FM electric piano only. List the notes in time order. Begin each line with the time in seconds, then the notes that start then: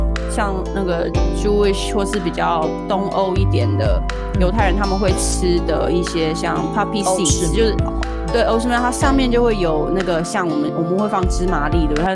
Already playing: E3 A3 C4 G4 D5 E5
0.17 C5
0.42 B4
0.67 A4
0.91 G4
1.14 F3 B3 D4 G4
2.62 F3 B3 D4 G4
4.58 F3 B3 D4 G4
5.08 E3 A3 C4 G4
5.16 C#4
6.55 E3 A3 B3 A4
6.64 C#4
7.80 E5
8.04 G5
8.29 A5
8.53 G5
8.78 E5
9.01 D3 A3 C4 F4
10.49 D3 A3 C4 F4
11.48 A5
11.73 F5
11.98 E5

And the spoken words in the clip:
像那个 Jewish 或是比较东欧一点的 犹太人他们会吃的一些像 Poppy Seeds，就是。对，欧式面它上面就会有那个像我们我们会放芝麻粒，对不对？